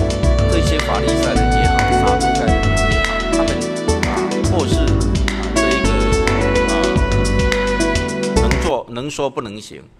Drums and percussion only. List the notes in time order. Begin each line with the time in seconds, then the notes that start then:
0.10 closed hi-hat, cabasa
0.23 kick, cabasa
0.39 closed hi-hat, mid tom
0.52 cabasa
0.67 kick, closed hi-hat, cabasa
0.80 finger snap, cabasa
0.95 closed hi-hat
1.08 cabasa
1.23 closed hi-hat, cabasa
1.36 cabasa
1.52 cabasa
1.64 kick, udu, cabasa
1.79 finger snap, closed hi-hat, mid tom, cabasa
1.92 cabasa
2.07 closed hi-hat, udu, cabasa
2.21 cabasa
2.35 closed hi-hat, cabasa
2.48 kick, cabasa
2.63 closed hi-hat, mid tom
2.77 cabasa
2.91 kick, closed hi-hat, cabasa
3.05 finger snap, cabasa
3.20 closed hi-hat
3.33 cabasa
3.47 closed hi-hat, udu, cabasa
3.61 cabasa
3.76 cabasa
3.88 udu, cabasa
4.03 finger snap, kick, closed hi-hat, cabasa
4.17 cabasa
4.31 closed hi-hat, cabasa
4.44 kick, mid tom, udu, cabasa
4.59 closed hi-hat, cabasa
4.72 kick, cabasa
4.88 closed hi-hat, mid tom
5.01 cabasa
5.15 kick, closed hi-hat, cabasa
5.28 finger snap, cabasa
5.43 closed hi-hat
5.57 cabasa
5.71 closed hi-hat, cabasa
5.85 cabasa
6.00 cabasa
6.11 kick, udu, cabasa
6.27 finger snap, closed hi-hat, mid tom, cabasa
6.41 cabasa
6.55 closed hi-hat, udu, cabasa
6.69 cabasa
6.84 closed hi-hat, cabasa
6.96 kick, cabasa
7.12 closed hi-hat, mid tom, cabasa
7.25 cabasa
7.39 kick, closed hi-hat, cabasa
7.52 finger snap, cabasa
7.67 closed hi-hat, cabasa
7.80 cabasa
7.95 closed hi-hat, udu, cabasa
8.09 cabasa
8.23 closed hi-hat, cabasa
8.36 udu, cabasa
8.51 finger snap, kick, closed hi-hat, cabasa
8.64 cabasa